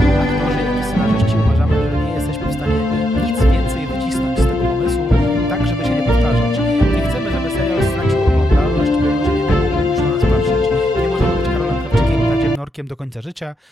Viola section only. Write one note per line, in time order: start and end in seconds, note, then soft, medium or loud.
0.00 0.92 B3 medium
0.97 1.46 A3 soft
1.69 1.92 A4 medium
1.92 2.00 F4 soft
2.17 2.25 D4 soft
2.41 2.49 F4 soft
2.67 2.89 A4 medium
2.90 2.98 F4 soft
3.15 3.23 D4 soft
3.39 3.62 A4 medium
3.64 3.72 F4 soft
3.89 3.97 C4 soft
4.14 4.22 F4 soft
4.37 4.60 A4 medium
4.62 4.70 F4 soft
4.86 4.94 C4 soft
5.11 5.33 A#4 medium
5.36 5.44 F4 soft
5.60 5.68 D4 soft
5.84 5.92 F4 soft
6.08 6.31 A#4 medium
6.32 6.40 F4 soft
6.57 6.65 D4 soft
6.80 7.03 G4 medium
7.04 7.12 E4 soft
7.31 7.39 C4 soft
7.54 7.62 E4 medium
7.77 8.01 G4 medium
8.02 8.10 E4 soft
8.27 8.35 C4 soft
8.50 8.74 A4 medium
8.77 8.85 F4 soft
9.00 9.08 D4 soft
9.24 9.32 F4 soft
9.49 9.72 A4 medium
9.72 9.80 F4 soft
9.97 10.05 D4 medium
10.21 10.45 A4 medium
10.46 10.54 F4 soft
10.71 10.79 C4 soft
10.95 11.03 F4 medium
11.19 11.43 A4 medium
11.43 11.51 F4 soft
11.70 11.78 C4 soft
11.93 12.16 A#4 medium
12.19 12.27 F4 soft
12.43 12.51 D4 soft